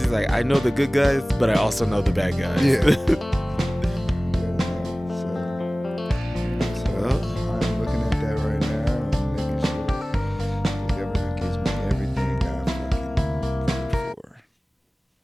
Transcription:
<<
  \new Staff \with { instrumentName = "Clean electric guitar" } { \time 4/4 \key g \dorian \tempo 4 = 119 <g, g bes d'>8 bes8 d'8 g8 bes8 d'8 g8 bes8 | f,8 g16 a16 c'8 f8 g16 a16 c'8 f8 g16 a16 | f,8 a8 c'8 f8 a8 c'8 f8 g16 a16 | <bes, d'>8 f8 a8 f8 g16 a16 f8 a8 d'8 |
<d a'>8 c'8 d'8 c'8 d'8 c'8 d'8 g'16 a'16 | <g, bes'>8 bes8 d'8 bes8 d'8 bes8 d'8 c8 | <c bes'>8 bes8 e'8 bes8 e'8 bes8 e'8 bes'8 | }
  \new Staff \with { instrumentName = "Fingered electric bass" } { \clef bass \time 4/4 \key g \dorian g,,2~ g,,8 bes,,4 g,,8 | f,,2~ f,,8 g,,8 f,,8 a,,8 | f,,2 r2 | bes,,8 bes,,4. a,,8 a,,8 bes,,8 c,8 |
d,8 d,4. c,8 d,4 r8 | g,,8 g,,4. f,,8 f,,8 g,,8 c,8 | c,8 c,4. d,8 c,4 r8 | }
  \new DrumStaff \with { instrumentName = "Drums" } \drummode { \time 4/4 <hh bd>8 <hh bd>8 <hh sn>8 hh8 <hh bd>8 <hh bd>8 <hh sn>8 hho8 | <hh bd>8 hh8 <hh sn>8 <hh bd>8 <hh bd>8 <hh bd>8 <hh sn>8 <hho bd>8 | <hh bd>8 <hh bd>8 <hh sn>8 hh8 r4 r4 | <cymc bd>8 hh8 <hh sn>8 <hh bd>8 <hh bd>8 hh8 <hh sn>8 hho8 |
<hh bd>8 hh8 <hh sn>8 <hh bd>8 <hh bd>8 hh8 <hh sn>8 <hho bd>8 | <hh bd>8 hh8 <hh sn>8 <hh bd>8 <hh bd>8 hh8 <hh sn>8 <hho bd>8 | hh8 <hh bd>8 <hh sn>8 <hh bd>8 <hh bd>8 hh8 <hh sn>8 <hho bd>8 | }
>>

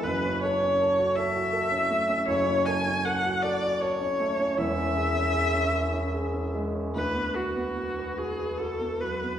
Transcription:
<<
  \new Staff \with { instrumentName = "Viola" } { \time 6/8 \key fis \minor \tempo 4. = 52 b'8 cis''4 e''4. | cis''8 gis''8 fis''8 d''8 cis''4 | e''2~ e''8 r8 | b'8 fis'4 gis'8 a'8 b'8 | }
  \new Staff \with { instrumentName = "Grand piano" } { \time 6/8 \key fis \minor <fis,, fis,>16 cis'16 a'16 cis'16 a'16 fis'16 a'16 fis'16 a'16 cis'16 a16 cis'16 | <fis,, fis,>16 cis'16 a'16 cis'16 a'16 fis'16 a'16 fis'16 a'16 cis'16 a16 cis'16 | <e,, e,>16 cis'16 gis'16 cis'16 gis'16 cis'16 gis'16 cis'16 gis'16 cis'16 gis16 cis'16 | d,16 b16 fis'16 b16 fis'16 b'16 fis'16 b'16 fis'16 b16 fis16 b16 | }
>>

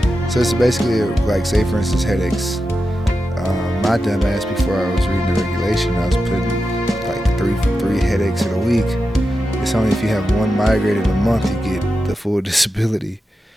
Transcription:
<<
  \new Staff \with { instrumentName = "Grand piano" } { \time 4/4 \key bes \minor \tempo 4 = 79 f8 des'8 f'8 des''8 f8 c'8 f'8 a'8 | c''8 a'8 f'8 c''8 c'8 c''8 f'8 a'8 | bes8 f'8 des''8 f'8 bes8 f'8 des''8 bes8 | c'8 ges'8 c'8 ges'8 c'8 ges'8 c'8 ges'8 | }
  \new Staff \with { instrumentName = "Cello section" } { \time 4/4 \key bes \minor f'4 des'4 c'4. r8 | f'8 ees'8 des'8 ees'8 f'2 | f'2 des'8 bes4. | c'4 ees'8 bes4. c'4 | }
  \new Staff \with { instrumentName = "Analog synth pad" } { \time 4/4 \key bes \minor << { <f bes f'>1~ | <f bes f'>1~ | <f bes f'>1 | <ges ges'>1 | } \\ { des2 a2~ | a1 | <des bes>1 | <ees c'>1 | } >> }
  \new Staff \with { instrumentName = "Fingered electric bass" } { \clef bass \time 4/4 \key bes \minor f,,4. f,,8 f,,8 c,4 ges,,8 | f,,2~ f,,8 f,,4 a,,8 | bes,,4. bes,,4 f,4 bes,,8 | c,2~ c,8 c,4 ges,,8 | }
  \new DrumStaff \with { instrumentName = "Drums" } \drummode { \time 4/4 <bd cymr>8 cymr16 cymr16 <cymr sn>8 <bd cymr>8 <bd cymr>8 <bd cymr>8 <cymr sn>16 sn16 cymr8 | <bd cymr>8 cymr8 <cymr sn>16 cymr16 <bd cymr>8 <bd cymr>8 <bd cymr>8 <cymr sn>16 sn16 cymr8 | <bd cymr>8 cymr16 cymr16 <cymr sn>16 cymr16 <bd cymr>8 <bd cymr>8 <bd cymr>8 <cymr sn>16 sn16 cymr8 | <bd cymr>8 cymr8 <cymr sn>16 cymr16 <bd cymr>8 <bd cymr>8 <bd cymr>8 <cymr sn>16 sn16 cymr8 | }
>>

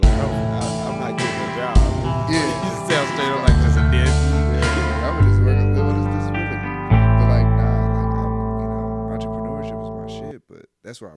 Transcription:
<<
  \new Staff \with { instrumentName = "Glockenspiel" } { \time 3/4 \key a \minor \tempo 4 = 105 r2. | r2. | g'''8 f'''4 r8 f'''4 | r2. |
r2. | r2. | }
  \new Staff \with { instrumentName = "Clean electric guitar" } { \clef bass \time 3/4 \key a \minor a,8 e8 e8 g8 e'8 c'8 | c8 e8 e8 g8 e'8 b8 | d8 a8 d8 a8 f'8 c'8 | g,8 d8 f8 g8 g'8 b8 |
<a, e g c' g'>2.~ | <a, e g c' g'>2. | }
  \new Staff \with { instrumentName = "Picked electric bass" } { \clef bass \time 3/4 \key a \minor r2. | r2. | d,2. | g,,2. |
a,,2.~ | a,,2. | }
  \new DrumStaff \with { instrumentName = "Drums" } \drummode { \time 3/4 <hh bd>4 hh4 <hh ss>4 | <hh bd>4 hh4 <hh ss>4 | <hh bd>4 hh4 <hh ss>4 | r4 r4 r4 |
r4 r4 r4 | r4 r4 r4 | }
>>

